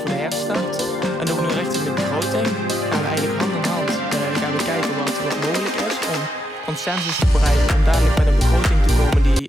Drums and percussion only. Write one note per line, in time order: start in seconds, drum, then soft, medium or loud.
0.08 snare soft
0.32 open hi-hat loud
0.55 snare soft
0.79 open hi-hat loud
1.03 snare medium
1.27 open hi-hat medium
1.51 snare medium
1.74 open hi-hat loud
1.98 snare medium
2.22 open hi-hat loud
2.46 snare medium
2.70 open hi-hat loud
2.93 snare medium
3.17 open hi-hat loud
3.41 snare medium
3.65 snare medium
3.65 open hi-hat loud
3.89 snare medium
4.12 snare medium
4.12 open hi-hat loud
4.36 snare medium
4.60 snare medium
4.60 open hi-hat loud
4.84 snare medium
5.08 snare medium
5.08 open hi-hat loud
5.32 snare medium
5.43 snare medium
5.55 snare loud
5.55 open hi-hat loud
5.67 snare medium
5.79 snare medium
5.91 snare medium
6.03 snare loud
6.03 open hi-hat loud
6.15 snare medium
6.98 snare medium
7.10 snare medium
7.22 kick loud
7.22 crash loud
7.46 open hi-hat loud
7.70 kick loud
7.70 clap loud
7.94 open hi-hat loud
8.17 kick loud
8.41 open hi-hat loud
8.65 kick loud
8.65 clap loud
8.89 open hi-hat loud
9.12 kick loud